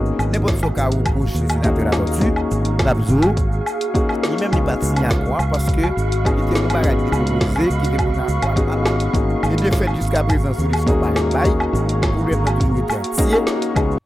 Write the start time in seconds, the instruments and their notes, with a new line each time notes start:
Already playing: fretless electric bass G#1, grand piano A#3 C#4 D#4 F#4 G#4, ambient pad F#4 G#4 A#5 C#6, synth texture F5
0.06 cabasa
0.19 fretless electric bass G#1, cabasa, low woodblock
0.34 closed hi-hat, cabasa
0.48 kick, snare, closed hi-hat, cabasa
0.63 cabasa, low woodblock
0.77 fretless electric bass G#1, cabasa
0.92 closed hi-hat, cabasa
1.05 kick, closed hi-hat, cabasa, low woodblock
1.21 cabasa
1.35 fretless electric bass D#2, cabasa
1.50 closed hi-hat, cabasa, low woodblock
1.63 grand piano A#3 C#4 D#4 F#4 G#4, kick, closed hi-hat, cabasa
1.79 cabasa
1.92 snare, cabasa, low woodblock
2.07 closed hi-hat, cabasa
2.20 grand piano A#3 C#4 D#4 F#4 G#4, ambient pad G#5, kick, closed hi-hat, cabasa
2.36 cabasa, low woodblock
2.51 fretless electric bass G#1, cabasa
2.65 closed hi-hat, cabasa
2.79 kick, snare, closed hi-hat, cabasa, low woodblock
2.95 cabasa
3.08 fretless electric bass G#1, cabasa
3.22 closed hi-hat, cabasa, low woodblock
3.37 kick, closed hi-hat, cabasa
3.52 cabasa
3.66 cabasa, low woodblock
3.81 closed hi-hat, cabasa
3.94 grand piano A#3 C#4 D#4 F#4 G#4, kick, closed hi-hat, cabasa
4.09 cabasa, low woodblock
4.23 snare, cabasa
4.38 closed hi-hat, cabasa
4.51 fretless electric bass C#2, grand piano B3 C#4 D#4 F#4 G#4, ambient pad F#4 D#5 B5, kick, closed hi-hat, cabasa, low woodblock
4.68 cabasa
4.82 fretless electric bass C#2, cabasa
4.96 closed hi-hat, cabasa, low woodblock
5.10 kick, snare, closed hi-hat, cabasa
5.26 cabasa
5.39 fretless electric bass C#2, cabasa, low woodblock
5.54 closed hi-hat, cabasa
5.67 kick, closed hi-hat, cabasa
5.83 cabasa, low woodblock
5.97 fretless electric bass G#1, cabasa
6.12 closed hi-hat, cabasa
6.24 grand piano B3 C#4 D#4 F#4 G#4, kick, closed hi-hat, cabasa, low woodblock
6.42 cabasa
6.55 snare, cabasa
6.70 closed hi-hat, cabasa, low woodblock
6.81 grand piano B3 C#4 D#4 F#4 G#4, kick, closed hi-hat, cabasa
6.99 cabasa
7.12 fretless electric bass C#2, cabasa, low woodblock
7.27 closed hi-hat, cabasa
7.41 kick, snare, closed hi-hat, cabasa
7.56 cabasa, low woodblock
7.70 fretless electric bass C#2, cabasa
7.85 closed hi-hat, cabasa
7.98 kick, closed hi-hat, cabasa, low woodblock
8.14 cabasa
8.28 fretless electric bass C#2, cabasa
8.42 fretless electric bass G#1, closed hi-hat, cabasa, low woodblock
8.56 grand piano B3 C#4 D#4 F#4 G#4, kick, closed hi-hat, cabasa
8.72 cabasa
8.85 snare, cabasa, low woodblock
9.00 closed hi-hat, cabasa
9.13 fretless electric bass G#1, grand piano A#3 C#4 D#4 F#4 G#4, ambient pad F#4 G#4 A#5, kick, closed hi-hat, cabasa
9.30 cabasa
9.43 fretless electric bass G#1, cabasa, low woodblock
9.58 closed hi-hat, cabasa
9.71 kick, snare, closed hi-hat, cabasa
9.87 cabasa, low woodblock
10.01 fretless electric bass G#1, cabasa
10.15 closed hi-hat, cabasa
10.29 kick, closed hi-hat, cabasa, low woodblock
10.45 cabasa
10.58 fretless electric bass D#2, cabasa
10.73 closed hi-hat, cabasa, low woodblock
10.86 grand piano A#3 C#4 D#4 F#4 G#4, kick, closed hi-hat, cabasa
11.03 cabasa
11.16 snare, cabasa, low woodblock
11.31 closed hi-hat, cabasa
11.43 grand piano A#3 C#4 D#4 F#4 G#4, kick, closed hi-hat, cabasa
11.60 cabasa, low woodblock
11.73 fretless electric bass G#1, cabasa
11.89 closed hi-hat, cabasa
12.02 kick, snare, closed hi-hat, cabasa, low woodblock
12.18 cabasa
12.31 fretless electric bass G#1, cabasa
12.47 closed hi-hat, cabasa, low woodblock
12.60 kick, closed hi-hat, cabasa
12.76 cabasa
12.89 cabasa, low woodblock
13.04 closed hi-hat, cabasa
13.18 grand piano A#3 C#4 D#4 F#4 G#4, kick, closed hi-hat, cabasa
13.33 cabasa, low woodblock
13.47 snare, cabasa
13.62 closed hi-hat, cabasa
13.75 fretless electric bass C#2, grand piano B3 C#4 D#4 F#4 G#4, kick, closed hi-hat, cabasa, low woodblock
13.91 cabasa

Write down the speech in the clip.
N'importe ce cas où push le sénateur la tortue, l'abzo, lui-même, il pas signé à quoi, parce que, il était un bagage, proposé, qui était pour n'a quoi, pas là. Et de fait, jusqu'à présent, solution par exemple, problème n'a toujours été entier.